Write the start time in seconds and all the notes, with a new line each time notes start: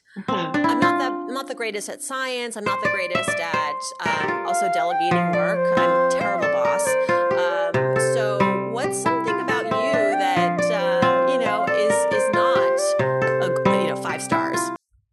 0.28 C4
0.54 D4
0.64 E4
0.82 F4
2.66 C5
2.85 D5
3.15 E5
3.28 D5
3.54 C5
4.05 A#4 D5 E5
4.13 A#4 C5
4.20 G4 A4
4.28 F4
4.46 F5
4.91 G5
5.11 F3 F5
5.33 D5
5.55 C5
5.77 C4 F4
6.20 C5 F5
6.42 A4 D5
6.65 A#4
6.86 C5 D5
7.07 F4 C5
7.31 G4
7.50 D5
7.73 C3 C5
7.96 A4
8.40 G3 C4
8.84 G4
9.06 E4
9.28 F4
9.49 A4
9.64 F5
9.69 C4 E5
9.93 D4
10.13 G5
10.35 F3 F5
10.58 D5
10.79 C5
11.02 C4 F4
11.46 C5 F5
11.52 F5
11.57 F5
11.67 A4 D5
11.90 A#4
12.11 C5 D5
12.33 F4 C5
12.55 G4
12.78 D5
12.99 C3 C5
13.22 A4
13.65 G3 C4
14.09 G4
14.32 E4
14.54 F4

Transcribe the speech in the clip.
yep. I'm not that I'm not the greatest at science. I'm not the greatest at um, also delegating work. I'm terrible boss. Um, so, what's something about you that uh, you know is is not a you know five stars?